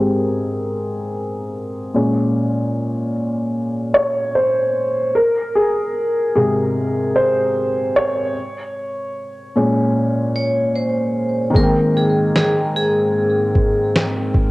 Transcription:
0.00 1.91 G#2 soft
0.00 1.91 C4 soft
0.00 1.91 G4 soft
0.00 1.50 G#4 medium
0.00 1.96 A#4 medium
1.94 3.10 A#2 soft
1.94 3.11 G#3 soft
1.94 3.11 C#4 medium
3.94 4.36 C#5 medium
4.35 5.17 C5 medium
5.15 5.56 A#4 medium
5.55 6.34 G#4 medium
6.35 8.31 G#2 soft
6.35 8.32 C3 soft
6.35 8.31 G4 soft
6.35 7.11 G#4 medium
7.16 7.91 C5 medium
7.96 10.71 C#5 medium
9.56 11.51 A#2 soft
9.56 11.51 G#3 soft
9.56 11.52 C#4 medium
10.36 10.76 C#5 medium
10.76 11.58 C5 medium
11.50 14.51 D#3 medium
11.50 14.51 G#3 medium
11.55 14.51 G#2 medium
11.55 14.51 G#3 medium
11.55 14.51 A#3 medium
11.55 14.51 C4 medium
11.55 14.51 A#4 medium
11.55 11.97 A#4 loud
11.55 kick loud
11.60 14.51 C4 medium
11.60 14.51 G5 medium
11.97 12.35 G#4 medium
12.36 12.54 G#4 medium
12.36 snare loud
12.76 13.91 G#4 medium
13.55 kick medium
13.96 snare loud
14.34 kick medium

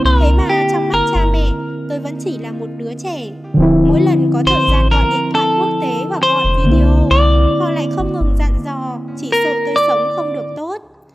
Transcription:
0.00 3.07 D3 medium
0.00 3.09 A#3 medium
0.00 3.10 C4 medium
0.00 3.12 E4 medium
0.05 0.40 C2 loud
0.05 0.50 A#4 medium
0.50 0.90 G4 medium
0.93 1.01 G1 soft
0.93 2.21 A#4 medium
1.15 1.51 G1 medium
3.54 3.93 D1 loud
3.54 6.60 D3 medium
3.54 6.62 F3 medium
3.59 6.63 C4 medium
3.59 6.64 E4 medium
4.46 4.54 A1 soft
4.46 4.87 C5 medium
4.68 5.03 A1 medium
4.91 5.31 A#4 medium
5.35 6.18 A4 medium
6.23 7.10 C5 medium
6.44 6.68 F1 medium
6.63 7.02 C2 medium
6.63 10.13 D3 medium
6.63 10.15 A#3 medium
6.69 10.16 C4 medium
6.69 10.18 E4 medium
7.10 7.46 C2 loud
7.10 9.71 D5 medium
7.99 8.07 G1 soft
8.21 8.56 G1 medium
9.32 9.77 A#4 medium
9.76 10.59 D5 medium

